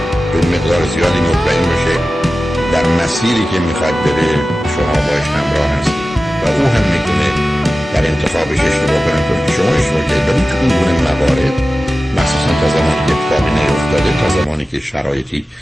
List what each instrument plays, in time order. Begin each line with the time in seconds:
Already playing: overdriven electric guitar G2 D3 G3 B3 D4 G4, steel-string acoustic guitar B3 D4 A4, tenor saxophone F#4
0.12 fingered electric bass G1, steel-string acoustic guitar G3 B3 D4 A4, kick, ride
0.41 steel-string acoustic guitar G3 B3 D4 A4, snare, ride
0.72 steel-string acoustic guitar G3 B3 D4 A4, ride
1.02 fingered electric bass G1, overdriven electric guitar G2 D3 G3 B3 D4 G4, steel-string acoustic guitar B3 D4 A4, tenor saxophone B4, ride
1.33 fingered electric bass E1, overdriven electric guitar E2 B2 E3 G3 E4 G4, steel-string acoustic guitar E3 G3 B3 E4, tenor saxophone A4, kick, ride
1.64 steel-string acoustic guitar B3 E4, tenor saxophone B4, ride
1.91 steel-string acoustic guitar G3 B3 E4, ride
1.96 tenor saxophone D5
2.23 fingered electric bass E1, steel-string acoustic guitar E3 G3 B3 E4, snare, ride
2.52 steel-string acoustic guitar G3 B3 E4 F#4, ride
2.58 tenor saxophone B4
2.83 fingered electric bass E2, overdriven electric guitar E2 B2 E3 G3 E4 G4, steel-string acoustic guitar B3 E4 F#4, ride
3.13 steel-string acoustic guitar B2 F#3 A3 D4 F#4, overdriven electric guitar B2 F#3 B3 D4
3.17 overdriven electric guitar F#4
3.44 steel-string acoustic guitar A3 D4 F#4
3.72 steel-string acoustic guitar F#3 A3 D4 F#4, tenor saxophone B4
4.02 steel-string acoustic guitar B2 F#3 A3 D4 F#4, snare
4.22 snare
4.33 steel-string acoustic guitar F#3 A3 D4 F#4, high tom
4.50 mid tom
4.63 steel-string acoustic guitar A3 D4 F#4, overdriven electric guitar D4 F#4, tenor saxophone F#4, mid tom
4.67 overdriven electric guitar B2 F#3 B3
4.80 floor tom
4.93 fingered electric bass D2, steel-string acoustic guitar D3 F#3 A3 D4 F#4, tenor saxophone D4, kick, crash
5.23 tenor saxophone E4, ride
5.54 steel-string acoustic guitar F#3 A3 D4 F#4, ride
5.85 steel-string acoustic guitar D3 F#3 A3 D4 F#4, tenor saxophone F#4, snare, ride
6.15 fingered electric bass A1, tenor saxophone E4, kick, ride
6.45 fingered electric bass D2, steel-string acoustic guitar A3 D4 F#4, tenor saxophone D4, ride
6.75 fingered electric bass A1, steel-string acoustic guitar D3 F#3 A3 D4 F#4, kick, ride
7.05 fingered electric bass F#2, tenor saxophone F#4, ride
7.35 fingered electric bass D2, steel-string acoustic guitar F#3 A3 D4 F#4, ride
7.64 tenor saxophone D4, steel-string acoustic guitar D4 F#4, snare, ride
7.68 steel-string acoustic guitar D3 F#3 A3
7.96 fingered electric bass D2, kick, ride
8.26 fingered electric bass D3, steel-string acoustic guitar A3 D4 F#4, ride
8.57 fingered electric bass D2, steel-string acoustic guitar D3 G3 B3 D4 G4, tenor saxophone D4, kick, ride
8.88 tenor saxophone E4, ride
9.17 steel-string acoustic guitar G3 B3 D4 G4, ride
9.48 steel-string acoustic guitar D3 G3 B3 D4, tenor saxophone F#4, snare, ride
9.78 fingered electric bass D2, tenor saxophone E4, kick, ride
10.06 fingered electric bass D2, steel-string acoustic guitar B3 D4 G4, tenor saxophone D4, ride
10.37 fingered electric bass C2, steel-string acoustic guitar C3 E3 C4 E4 G4, kick, ride
10.67 fingered electric bass E2, tenor saxophone E4, ride
10.97 fingered electric bass C2, steel-string acoustic guitar E3 C4 E4 G4, tenor saxophone D4, ride
11.26 steel-string acoustic guitar C3 E3 C4 E4 G4, snare, ride
11.30 tenor saxophone C4
11.58 fingered electric bass C2, kick, ride
11.87 fingered electric bass C2, steel-string acoustic guitar C4 E4 G4, ride
12.17 fingered electric bass D2, steel-string acoustic guitar D3 F#3 A3 D4 F#4, overdriven electric guitar D3 A3 D4 F#4, tenor saxophone D4, kick, crash
12.48 overdriven electric guitar A3 D4 F#4, tenor saxophone E4, ride
12.79 overdriven electric guitar D3 A3 D4 F#4, steel-string acoustic guitar F#3 A3 D4 F#4, ride
13.08 overdriven electric guitar D3 A3 D4 F#4, steel-string acoustic guitar F#3 A3 D4 F#4, tenor saxophone F#4, snare, ride
13.12 steel-string acoustic guitar D3
13.39 fingered electric bass A1, overdriven electric guitar D3 A3 D4 F#4, tenor saxophone E4, kick, ride
13.66 fingered electric bass D2, steel-string acoustic guitar A3 D4 F#4, ride
13.72 tenor saxophone D4
13.97 fingered electric bass A1, steel-string acoustic guitar D3 F#3 A3 D4 F#4, overdriven electric guitar D3 A3 D4, kick, ride
14.02 overdriven electric guitar F#4
14.28 fingered electric bass F#2, overdriven electric guitar A3 D4 F#4, tenor saxophone F#4, ride